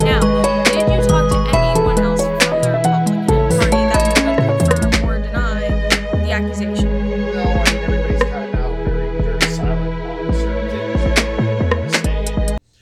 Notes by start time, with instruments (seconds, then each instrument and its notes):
Already playing: synth pluck B2 G#3, string section G#3 G#4 B4 D#5
0.00 synth pluck D#3, grand piano A4, closed hi-hat
0.11 808-style bass G#1
0.22 synth pluck G#3, grand piano B4, synth bell C#6, closed hi-hat
0.44 grand piano C#5, synth bell B5, closed hi-hat
0.65 synth pluck B4, clap, closed hi-hat
0.73 grand piano D#5, closed hi-hat
0.80 closed hi-hat
0.87 808-style bass G#1, synth pluck B2
0.98 grand piano B4
1.09 808-style bass G#1, synth pluck D#3, synth bell D#6, closed hi-hat
1.31 808-style bass G#1, synth pluck G#3, synth bell C#6, closed hi-hat
1.53 808-style bass E1, synth pluck B2, string section E3 E4, grand piano E5, synth bell B5, closed hi-hat
1.75 808-style bass D#1, synth pluck E3, grand piano A4, closed hi-hat
1.86 808-style bass E1
1.97 synth pluck G#3, grand piano B4, closed hi-hat
2.19 grand piano C#5, closed hi-hat
2.41 synth pluck B4, clap, closed hi-hat
2.52 grand piano D#5
2.63 synth pluck B2, closed hi-hat
2.74 grand piano E5
2.84 synth pluck E3, grand piano F#5, closed hi-hat
3.06 synth pluck G#3, closed hi-hat
3.28 808-style bass A1, synth pluck C#3, string section A3 C#5, grand piano A4, closed hi-hat
3.50 808-style bass A2, synth pluck E3, grand piano B4, open hi-hat
3.61 808-style bass A1, clap
3.72 synth pluck A3, grand piano C#5, synth bell A5, closed hi-hat
3.94 808-style bass A1, grand piano D#5, synth bell B5, closed hi-hat
4.00 closed hi-hat
4.05 closed hi-hat
4.11 closed hi-hat
4.16 synth pluck C#4, clap, closed hi-hat
4.27 grand piano E5
4.38 808-style bass A2, synth pluck C#3, cross-stick
4.49 grand piano C#5
4.60 808-style bass E2, synth pluck E3, closed hi-hat
4.65 closed hi-hat
4.71 cross-stick, closed hi-hat
4.76 closed hi-hat
4.82 808-style bass A1, synth pluck A3, closed hi-hat
4.93 808-style bass A1, clap
5.04 808-style bass G#1, string section G#3 G#4 B4 D#5
5.36 808-style bass G#1
5.69 808-style bass G#1
5.91 clap
6.13 808-style bass D#2
6.79 808-style bass G#1, string section C#5
7.44 808-style bass G#1
7.55 808-style bass G#1
7.66 clap
7.88 808-style bass G#1
8.10 808-style bass G#1
8.21 cross-stick
8.54 808-style bass E1, string section E3 E4
8.76 808-style bass D#1
8.87 808-style bass E1
9.20 808-style bass E1
9.41 clap
9.63 808-style bass E1
10.29 808-style bass A1, string section A3 C#5
10.73 808-style bass A2
10.95 808-style bass A1
11.06 808-style bass A1
11.17 clap
11.39 808-style bass A2
11.60 808-style bass E2
11.71 cross-stick
11.82 808-style bass E3
11.93 clap
12.04 808-style bass G#1, string section G#3 G#4 D#5, closed hi-hat
12.27 closed hi-hat
12.37 808-style bass G#1
12.48 closed hi-hat